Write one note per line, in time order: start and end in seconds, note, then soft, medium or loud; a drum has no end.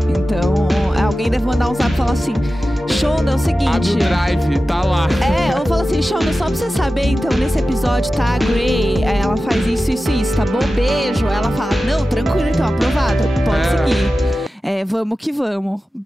0.00 0.13 D2 medium
0.00 5.61 D3 medium
0.00 5.61 D4 medium
0.00 5.61 F4 medium
0.00 0.13 A4 medium
0.00 0.32 A4 loud
0.00 1.21 A4 medium
0.00 closed hi-hat medium
0.15 0.40 D2 medium
0.15 0.32 D5 medium
0.15 kick loud
0.15 closed hi-hat soft
0.29 closed hi-hat soft
0.42 0.68 D2 medium
0.42 0.68 D4 loud
0.42 1.27 A4 loud
0.42 closed hi-hat medium
0.56 closed hi-hat soft
0.70 0.95 D2 medium
0.70 0.80 D5 medium
0.70 kick loud
0.70 snare loud
0.70 closed hi-hat medium
0.84 closed hi-hat soft
0.98 1.10 D2 medium
0.98 1.08 A3 medium
0.98 closed hi-hat medium
1.11 closed hi-hat medium
1.25 1.38 D2 loud
1.25 1.50 A#4 loud
1.25 1.97 A#4 loud
1.25 5.62 A#4 medium
1.25 kick loud
1.25 closed hi-hat medium
1.39 closed hi-hat soft
1.53 1.65 D2 medium
1.53 1.70 D5 medium
1.53 closed hi-hat medium
1.66 closed hi-hat soft
1.80 2.05 D2 medium
1.80 1.97 A#3 medium
1.80 kick loud
1.80 snare loud
1.80 closed hi-hat soft
1.94 closed hi-hat soft
2.08 2.20 D2 medium
2.08 2.33 D4 medium
2.08 closed hi-hat medium
2.21 closed hi-hat medium
2.35 2.48 D2 medium
2.35 2.61 A#3 medium
2.35 kick loud
2.35 closed hi-hat soft
2.49 closed hi-hat soft
2.63 2.75 A1 medium
2.63 2.73 D4 medium
2.63 closed hi-hat medium
2.76 closed hi-hat soft
2.90 3.16 D2 loud
2.90 3.07 F4 medium
2.90 3.24 C5 medium
2.90 kick loud
2.90 snare loud
2.90 closed hi-hat medium
3.04 closed hi-hat soft
3.18 3.43 D2 medium
3.18 3.43 A#4 medium
3.18 closed hi-hat medium
3.32 closed hi-hat soft
3.45 3.71 F2 medium
3.45 3.62 D5 medium
3.45 3.79 F5 medium
3.45 kick loud
3.45 closed hi-hat soft
3.59 closed hi-hat soft
3.73 3.98 F2 loud
3.73 3.83 A#3 medium
3.73 closed hi-hat medium
3.87 closed hi-hat soft
4.00 4.26 D2 loud
4.00 4.26 D4 medium
4.00 4.72 F5 loud
4.00 kick loud
4.00 snare loud
4.00 closed hi-hat soft
4.14 closed hi-hat soft
4.28 4.53 D2 loud
4.28 4.45 F4 medium
4.28 closed hi-hat medium
4.42 closed hi-hat soft
4.55 4.81 D2 medium
4.55 4.81 A#4 loud
4.55 kick loud
4.55 closed hi-hat soft
4.69 closed hi-hat soft
4.83 5.08 D2 medium
4.83 5.67 C5 loud
4.83 5.00 D5 medium
4.83 closed hi-hat medium
4.97 closed hi-hat soft
5.10 5.36 D2 medium
5.10 5.27 A#3 medium
5.10 kick loud
5.10 snare loud
5.10 closed hi-hat soft
5.24 closed hi-hat soft
5.38 5.51 D2 medium
5.38 5.63 D4 medium
5.38 closed hi-hat medium
5.52 closed hi-hat soft
5.65 5.78 F1 medium
5.65 10.02 F3 medium
5.65 5.91 A3 medium
5.65 10.02 C4 medium
5.65 10.02 G4 medium
5.65 6.37 A4 loud
5.65 10.02 A4 medium
5.65 kick loud
5.65 closed hi-hat soft
5.79 closed hi-hat soft
5.93 6.06 F1 medium
5.93 6.03 C4 medium
5.93 closed hi-hat medium
6.07 closed hi-hat soft
6.20 6.46 F1 medium
6.20 6.37 F4 medium
6.20 kick loud
6.20 snare loud
6.20 closed hi-hat soft
6.34 closed hi-hat soft
6.48 6.61 F1 medium
6.48 6.73 G4 medium
6.48 closed hi-hat medium
6.62 closed hi-hat medium
6.75 6.88 F1 medium
6.75 6.92 A4 medium
6.75 kick loud
6.75 closed hi-hat medium
6.89 closed hi-hat soft
7.03 7.16 C2 medium
7.03 7.13 A3 medium
7.03 closed hi-hat medium
7.17 closed hi-hat soft
7.31 7.56 F1 loud
7.31 7.56 C4 medium
7.31 7.65 A4 medium
7.31 kick loud
7.31 snare loud
7.31 closed hi-hat soft
7.44 closed hi-hat soft
7.58 7.83 F1 medium
7.58 7.75 F4 medium
7.58 closed hi-hat medium
7.72 closed hi-hat medium
7.86 8.11 A1 medium
7.86 8.11 G4 loud
7.86 8.20 D5 medium
7.86 kick loud
7.86 closed hi-hat medium
7.99 closed hi-hat soft
8.13 8.38 A1 loud
8.13 8.30 A4 medium
8.13 closed hi-hat medium
8.27 closed hi-hat medium
8.41 8.66 F1 loud
8.41 8.58 A3 medium
8.41 9.12 A4 loud
8.41 kick loud
8.41 snare loud
8.41 closed hi-hat medium
8.54 closed hi-hat soft
8.68 8.94 F1 loud
8.68 8.94 C4 medium
8.68 closed hi-hat medium
8.82 closed hi-hat medium
8.96 9.21 F1 loud
8.96 9.21 A3 medium
8.96 kick loud
8.96 closed hi-hat medium
9.09 closed hi-hat soft
9.23 9.36 F1 loud
9.23 9.33 C4 medium
9.23 9.95 A4 loud
9.23 closed hi-hat medium
9.37 closed hi-hat medium
9.51 9.76 F1 medium
9.51 9.68 F4 medium
9.51 kick loud
9.51 snare loud
9.51 closed hi-hat medium
9.65 closed hi-hat soft
9.78 9.91 F1 medium
9.78 10.04 G4 medium
9.78 closed hi-hat medium
9.92 closed hi-hat medium
10.06 10.18 G1 loud
10.06 12.24 G3 medium
10.06 10.31 A3 medium
10.06 10.85 B3 medium
10.06 12.24 D4 medium
10.06 10.85 D4 medium
10.06 10.85 G4 medium
10.06 12.24 A4 medium
10.06 10.77 A4 loud
10.06 10.85 A4 medium
10.06 12.24 B4 medium
10.06 kick loud
10.06 closed hi-hat medium
10.20 closed hi-hat soft
10.33 10.46 G1 medium
10.33 10.43 B3 medium
10.33 closed hi-hat medium
10.47 closed hi-hat medium
10.61 10.86 G1 medium
10.61 kick loud
10.61 snare loud
10.61 closed hi-hat medium
10.75 closed hi-hat soft
10.88 11.01 G1 medium
10.88 12.23 B3 medium
10.88 12.23 D4 medium
10.88 12.23 G4 medium
10.88 12.23 A4 medium
10.88 closed hi-hat medium
11.02 closed hi-hat medium
11.16 11.29 G1 medium
11.16 kick loud
11.16 closed hi-hat medium
11.30 closed hi-hat soft
11.43 11.56 D2 medium
11.43 11.54 A3 medium
11.43 closed hi-hat medium
11.57 closed hi-hat medium
11.71 11.96 G1 loud
11.71 11.96 B3 medium
11.71 12.05 B4 medium
11.71 kick loud
11.71 snare loud
11.71 closed hi-hat medium
11.85 closed hi-hat soft
11.98 12.24 G1 medium
11.98 12.15 D4 medium
11.98 closed hi-hat medium
12.12 closed hi-hat medium
12.26 12.51 C2 medium
12.26 14.47 C3 medium
12.26 13.05 C4 medium
12.26 14.44 C4 medium
12.26 13.05 E4 medium
12.26 14.44 E4 medium
12.26 13.05 G4 medium
12.26 14.44 G4 medium
12.26 12.51 C5 loud
12.26 12.60 D5 medium
12.26 13.05 E5 medium
12.26 kick loud
12.26 closed hi-hat medium
12.40 closed hi-hat soft
12.54 12.79 E2 loud
12.54 closed hi-hat medium
12.67 closed hi-hat medium
12.81 13.06 C2 loud
12.81 12.98 C4 medium
12.81 13.53 D5 loud
12.81 kick loud
12.81 snare loud
12.81 closed hi-hat medium
12.95 closed hi-hat soft
13.09 13.34 C2 medium
13.09 14.43 C4 medium
13.09 13.34 E4 medium
13.09 14.43 E4 medium
13.09 14.43 G4 medium
13.09 14.43 D5 loud
13.09 closed hi-hat loud
13.22 closed hi-hat medium
13.36 13.61 C2 medium
13.36 13.62 C4 medium
13.36 kick loud
13.36 closed hi-hat medium
13.50 closed hi-hat soft
13.64 13.89 C2 medium
13.64 13.74 E4 medium
13.64 14.47 B4 loud
13.64 closed hi-hat medium
13.78 closed hi-hat medium
13.91 14.16 C2 medium
13.91 14.08 G4 medium
13.91 kick loud
13.91 snare loud
13.91 closed hi-hat medium
14.05 closed hi-hat soft
14.19 14.31 C2 medium
14.19 closed hi-hat medium
14.33 closed hi-hat medium